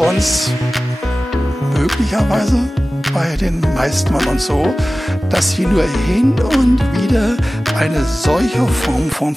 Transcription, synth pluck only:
0.03 B3 D#4 F#4 A#4
1.32 B3 C#4 E4 G#4
1.76 B3 C#4 E4 G#4
2.33 B3 C#4 E4 G#4
3.63 A#3 C#4 F#4 G#4
4.06 A#3 C#4 F#4 G#4
4.64 A#3 C#4 F#4 G#4
5.94 A3 C#4 E4 G#4
6.37 A3 C#4 E4 G#4
6.95 A3 C#4 E4 G#4
8.25 A#3 B3 D#4 F#4
8.68 A#3 B3 D#4 F#4

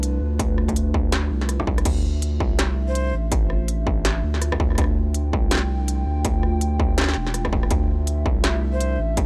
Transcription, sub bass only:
Already playing: C2
0.21 D2
1.31 C2
1.86 D2
2.41 C2
3.14 A1
4.24 D2
4.78 D2
5.33 C2
6.06 D2
7.17 E1
7.71 D2
8.26 C2
8.99 A1

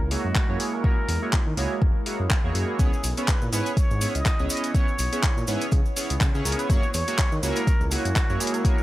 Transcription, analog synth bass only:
0.00 C#2
0.25 F#2
0.49 F#2
1.09 E2
1.47 D#3
1.57 C#2
1.82 F#1
2.20 F#2
2.44 E2
2.55 F#2
2.79 C#2
3.04 B1
3.42 A#2
3.52 G#2
3.91 G#2
4.15 C#2
4.39 C#2
4.99 B1
5.37 A#2
5.48 G#2
5.72 C#3
6.10 C#2
6.21 C#3
6.35 C#3
6.45 C#2
6.70 F#2
6.94 E2
7.32 D#3
7.43 C#2
7.81 C#2
8.05 F#2
8.30 F#2

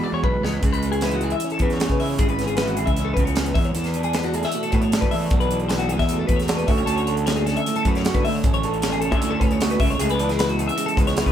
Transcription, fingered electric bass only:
0.12 E2
0.24 B1
0.41 C#2
0.63 C#2
1.60 E2
1.90 C#3
2.19 G#1
2.87 C#2
3.17 C#2
3.56 E2
3.75 E2
4.73 A2
5.02 E3
5.31 B1
5.99 E2
6.29 E2
6.68 D2
6.87 D2
7.85 F#2
8.15 D3
8.44 A1
9.12 D2
9.41 D2
9.80 C#2
9.99 C#2
10.97 C#2
11.26 C#3

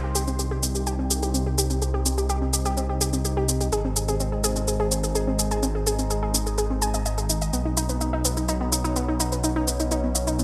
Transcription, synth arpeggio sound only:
0.04 G4
0.15 G4
0.27 C4
0.39 G4
0.51 G4
0.63 C4
0.75 G4
0.87 G4
0.99 C4
1.11 G4
1.23 G4
1.34 C4
1.46 G4
1.58 G4
1.70 C4
1.82 G4
1.94 G4
2.06 C4
2.18 G4
2.30 G4
2.42 C4
2.53 G4
2.66 G4
2.77 C4
2.89 G4
3.01 G4
3.13 C4
3.25 G4
3.37 G4
3.49 C4
3.61 G4
3.72 G#4
3.85 C4
3.96 G#4
4.08 G#4
4.20 C4
4.32 G#4
4.44 G#4
4.56 C4
4.68 G#4
4.80 G#4
4.91 C4
5.04 G#4
5.15 G#4
5.27 C4
5.39 G#4
5.51 G#4
5.63 C4
5.75 G#4
5.87 G#4
5.99 C4
6.10 G#4
6.23 G#4
6.34 C4
6.47 G#4
6.58 G#4
6.70 C4
6.82 G#5
6.94 D#5
7.06 D#5
7.18 G#4
7.29 D#4
7.42 D#5
7.53 B3
7.65 D#4
7.77 D#4
7.89 B3
8.01 D#4
8.13 D#4
8.25 B3
8.37 D#4
8.49 D#4
8.61 B3
8.72 D#4
8.84 D#4
8.96 B3
9.08 D#4
9.20 D#4
9.32 B3
9.44 D#4
9.56 D#4
9.68 B3
9.80 D#4
9.91 D#4
10.04 B3
10.15 D#4
10.27 D#4
10.39 B3

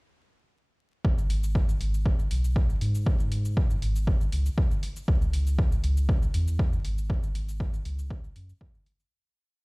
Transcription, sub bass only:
1.05 G#1
1.80 G#1
2.31 B1
2.81 G#2
3.82 G#1
4.33 C#2
5.08 C#2
5.84 C#2
6.34 E2
6.85 G#1
7.85 C#2
8.36 F#2

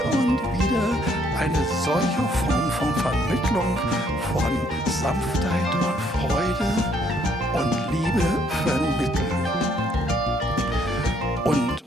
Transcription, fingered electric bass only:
0.04 A#2
0.28 D2
0.44 G1
0.60 D#2
0.75 D#2
0.91 D#2
1.06 D#2
1.15 D#2
1.31 C2
1.55 F2
1.70 F2
1.95 F3
2.18 A2
2.34 B1
2.50 A#1
2.67 A#1
2.82 A#1
2.98 A#1
3.06 A#1
3.22 G1
3.45 A#1
3.60 A#1
3.85 A#2
4.08 D2
4.24 G1
4.40 D#2
4.55 D#2
4.71 D#2
4.86 D#2
4.94 D#2
5.10 C2
5.35 F2
5.51 F2
5.74 F3
5.98 A2
6.14 D2
6.30 A#1
6.46 A#1
6.61 A#1
6.78 A#1
6.86 A#1
7.01 G1
7.26 A#1
7.41 A#1
7.66 A#2
7.90 D2
8.05 G1
8.20 D#2
8.36 D#2
8.53 D#2
8.68 D#2
8.76 D#2
8.92 C2
9.15 F2
9.31 F2
9.54 F3
9.78 A2
9.94 D2
10.10 A#1
10.26 A#1
10.42 A#1
10.58 A#1
10.67 A#1
10.83 G1
11.06 A#1
11.22 A#1
11.45 A#2
11.70 D2

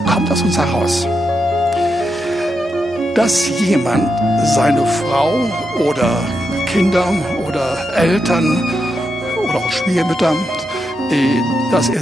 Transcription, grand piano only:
0.05 F1 F2
0.31 F3
0.56 C#4
0.81 F4
1.05 G#4
1.29 C#5
1.52 G#4
1.76 F4
2.00 G#4
2.24 F4
2.48 C#5
2.73 F4
2.97 C#4
3.21 F3
3.45 C#4
3.70 F3
3.94 A1
4.21 A2
4.48 D#4
4.74 F4
5.01 C5
5.26 D#5
5.51 F5
5.76 D#5
6.02 A#1
6.26 F2
6.51 C#4
6.75 F4
7.00 F5
7.24 C#5
7.50 F5
7.74 C#5
7.98 A#1
8.23 A#2
8.48 C4
8.72 F#4
8.97 D#5
9.22 C5
9.48 F#5
9.73 C5
9.98 F#5
10.23 C5
10.48 D#5
10.73 F#4
10.99 C4
11.24 A#2
11.50 C4
11.74 A#2

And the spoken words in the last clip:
kommt aus uns heraus dass jemand seine Frau oder Kinder oder Eltern oder auch Schwiegermütter, äh, dass er